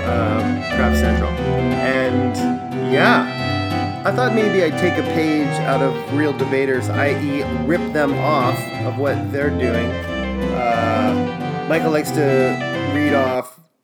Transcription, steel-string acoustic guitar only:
X:1
M:4/4
L:1/16
Q:"Swing" 1/4=179
K:C
V:1 name="Steel-string acoustic guitar"
[D,F,B,DG]2 [B,DG]2 [D,F,B,DG] z3 [D,F,B,DG]2 z2 [D,F,B,DG] z3 | [C,G,B,EG]2 [B,EG]2 [C,G,B,EG] z3 [C,G,B,EG]2 z2 [C,G,B,EG] z3 | [C,G,B,EG]2 [B,EG]2 [C,G,B,EG] z3 [C,G,B,EG]2 z2 [C,G,B,EG] z3 | [C,G,B,EG]2 [B,EG]2 [C,G,B,EG] z3 [C,G,B,EG]2 z2 [C,G,B,EG] z3 |
[_E,_B,_DG_B]2 [DGB]2 [E,B,DGB] z3 [E,B,DGB]2 z2 [E,B,DGB] z3 | [_E,G,C_E_A]2 [CEA]2 [E,G,CEA] z3 [E,G,CEA]2 z2 [E,G,CEA] z3 | [C,G,_B,EG]2 [B,EG]2 [C,G,B,EG] z3 [C,G,B,EG]2 z2 [C,G,B,EG] z3 | [F,CEA]2 [CEA]2 [F,CEA] z3 [F,CEA]2 z2 [F,CEA] z3 |
[D,F,B,DG]2 [B,DG]2 [D,F,B,DG] z3 [D,F,B,DG]2 z2 [D,F,B,DG] z3 | [C,G,B,EG]2 [B,EG]2 [C,G,B,EG] z3 [C,G,B,EG]2 z2 [C,G,B,EG] z3 |]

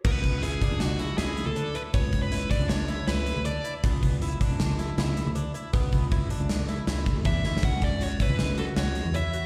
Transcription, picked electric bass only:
X:1
M:5/4
L:1/16
Q:1/4=158
K:Emix
V:1 name="Picked electric bass" clef=bass
C,,2 C,,4- C,, C,, C,,4 C,,3 D,,2 z3 | C,,2 C,,4- C,, C,, C,,4 C,,3 D,,2 z3 | C,,2 C,,4- C,, C,, C,,4 C,,3 D,,2 z3 | C,,2 C,,4- C,, C,, C,,4 C,,3 D,, E,,2 D,,2 |
C,,2 C,,4- C,, C,, C,,4 C,,3 E,,2 z3 |]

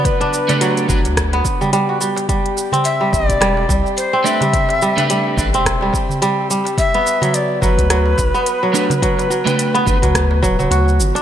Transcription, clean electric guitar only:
X:1
M:4/4
L:1/16
Q:"Swing 16ths" 1/4=107
K:G
V:1 name="Clean electric guitar"
z3 [A,DGB]3 [A,DGB] z8 z | z12 z2 [A,DGB] z | z3 [A,DGB]3 [A,DGB] z8 z | z12 z2 [A,DGB] z |
z3 [A,DBg]3 [A,DGB] z8 z |]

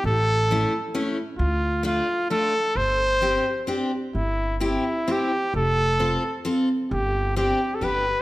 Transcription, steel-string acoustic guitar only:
X:1
M:3/4
L:1/8
Q:"Swing" 1/4=132
K:Gmix
V:1 name="Steel-string acoustic guitar"
z2 [A,^CE] z [A,CE] z | z2 [A,DF] z [A,DF] z | z2 [CDG] z [CDG] z | z2 [CEG] z [CEG] z |
z2 [CFA] z [CFA] z | z2 [CDG] z [B,DG] z |]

